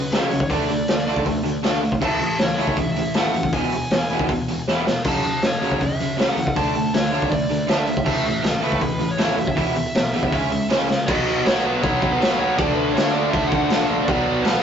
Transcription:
Already playing: F#2 C#3 B4
0.12 C#2 F#2 C#3 F#3 C#5, snare, open hi-hat
0.30 C#2 F#2 C#3, open hi-hat
0.40 kick
0.49 D2 D3 A3 D4 D5, kick, open hi-hat
0.69 D2 D3 A3, open hi-hat
0.88 D2 D3 A3, snare, open hi-hat
1.06 D3 A3 D4, open hi-hat
1.16 kick
1.25 D2 D3 A3, kick, open hi-hat
1.43 D2 D3 A3, open hi-hat
1.63 D2 D3 A3 D4, snare, open hi-hat
1.82 D3 A3, open hi-hat
1.92 kick
2.01 C#2 A2 E3 A3, kick, crash
2.05 A5
2.20 A2 E3, open hi-hat
2.38 C#2 A2 E3 C#5, snare, open hi-hat
2.58 C#2 A2 E3 A3, open hi-hat
2.67 kick
2.76 C#2 A2 E3 E5, kick, open hi-hat
2.96 A2 E3, open hi-hat
3.14 G#1 A2 E3 A3 F#5, snare, open hi-hat
3.33 F#2 A2 E3, open hi-hat
3.43 kick
3.52 E1 E2 B2 E3 G#5, kick, open hi-hat
3.71 E1 E2 B2, open hi-hat
3.91 E1 E2 B2, snare, open hi-hat
4.10 E2 B2 E3, open hi-hat
4.19 kick
4.29 E1 E2 B2, kick, open hi-hat
4.48 E1 E2 B2, open hi-hat
4.68 E1 E2 B2 E3, snare
4.86 E2 B2, snare
5.04 F#1 F#2 C#3 F#3 A5, kick, open hi-hat, crash
5.24 F#2 C#3, open hi-hat
5.42 F#1 F#2 C#3, snare, open hi-hat
5.46 C#5
5.61 F#1 F#2 C#3 F#3, open hi-hat
5.71 kick
5.81 F#1 F#2 C#3 E5, kick, open hi-hat
6.00 F#2 C#3, open hi-hat
6.18 C#2 F#2 C#3 F#3 F#5, snare, open hi-hat
6.37 E2 F#2 C#3, open hi-hat
6.47 kick
6.56 D2 D3 A3 D4 A5, kick, open hi-hat
6.75 D2 D3 A3, open hi-hat
6.93 D2 D3 A3 C#5, snare, open hi-hat
7.13 D3 A3 D4, open hi-hat
7.22 kick
7.31 D2 D3 A3 D5, kick, open hi-hat
7.50 D2 D3 A3, open hi-hat
7.68 D2 D3 A3 D4 E5, snare, open hi-hat
7.87 D3 A3, open hi-hat
7.97 kick
8.06 C#2 A2 E3 A3 E5, kick, crash
8.25 A2 E3, open hi-hat
8.44 C#2 A2 E3 A4, snare, open hi-hat
8.62 C#2 A2 E3 A3 B4, open hi-hat
8.72 kick
8.81 C#2 A2 E3, kick, open hi-hat
8.99 A2 E3, open hi-hat
9.11 C#5
9.18 G#1 A2 E3 A3, snare, open hi-hat
9.38 F#2 A2 E3 E5, open hi-hat
9.47 kick
9.57 E1 E2 B2 E3, kick, open hi-hat
9.75 E1 E2 B2 E5, open hi-hat
9.95 B1 E2 B2, snare, open hi-hat
10.14 E2 B2 E3 E5, open hi-hat
10.23 kick
10.32 C#2 C#3 G#3 C#4, kick, open hi-hat
10.51 C#2 C#3 G#3, open hi-hat
10.69 C#2 C#3 G#3 C#4, snare, open hi-hat
10.90 C#3 G#3, snare
11.06 B1 B2 F#3 B3 D#5, kick, crash
11.26 B1
11.45 B1 B2 F#3 B3 C#5, snare, crash
11.64 B2 F#3 B3 B4
11.82 B1 B2 F#3 B3 C#5, kick, crash
12.00 B1 B2 F#3 B3, kick
12.12 B4
12.20 B1 B2 F#3 B3, snare, crash
12.38 B2 F#3 B3 C#5
12.57 D2 D3 A3 D4 D5, kick, crash
12.74 D2 B4
12.92 D2 D3 C#5
12.97 A3 D4, snare, crash
13.12 D3 A3 D4 D5
13.30 D2 D3 A3 D4 E5, kick, crash
13.47 D4 F#5
13.52 D2 D3 A3, kick
13.70 A#1 D3 A3 D4, snare, crash
13.89 D3 A3 D4
14.05 B1 B2 F#3 B3 D5, kick, crash
14.25 B1
14.42 B1 B2 F#3 B4, snare, crash
14.46 B3

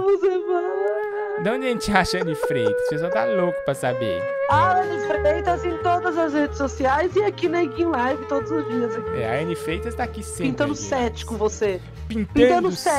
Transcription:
0.36 G#4
1.45 A4
1.51 G#4
1.58 A4
2.26 B4
2.32 A4
2.40 B4
3.05 C#5
3.88 C5
4.04 C#5
4.72 G#4
5.47 B4
5.55 A4
7.43 A4

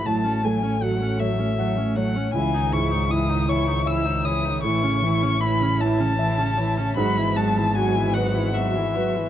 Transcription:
Already playing: F#4
0.04 A1 A2 F#3 A3 C#4 C#5 A5
0.24 A3 C#4
0.43 F#3 A3 G#5
0.62 A3 C#4
0.81 F#3 A3 F#4 F#5
1.00 A3 C#4
1.19 F#3 A3 C#5 E5
1.39 A3 C#4
1.58 F#3 A3 F#5
1.76 A3 C#4
1.95 F#3 A3 C#5 F#5
2.16 A3 C#4
2.33 C#2 E3 E4 E5 G#5
2.54 D#3 D#4
2.72 G#2 E3 E4 C#6
2.91 D#3 D#4
3.09 E3 E4 D#6
3.29 D#3 D#4
3.48 E3 E4 C#5 C#6
3.67 D#3 D#4
3.86 E3 E4 E5 E6
4.05 D#3 D#4
4.24 E3 E4 C#5 D#6
4.45 D#3 D#4
4.63 A1 A2 E3 C#4 E4 E5 C#6
4.83 C#3 C#4
5.02 E3 E4
5.22 C#3 C#4
5.40 E3 E4 B5
5.60 C#3 C#4
5.80 E3 E4 C#5 A5
5.99 C#3 C#4
6.18 E3 E4 E5
6.36 C#3 C#4
6.57 E3 E4 C#5
6.77 C#3 C#4
6.96 G#1 G#2 F#3 B3 F#4 B5
7.17 E3 E4
7.36 F#3 G#3 F#4 A5
7.57 E3 E4
7.75 F#3 F#4 G#5
7.95 E3 E4
8.14 F#3 F#4 B4 F#5
8.34 E3 E4
8.54 F#3 F#4 E5 F#5
8.74 E3 E4
8.94 F#3 F#4 B4
9.15 E3 E4

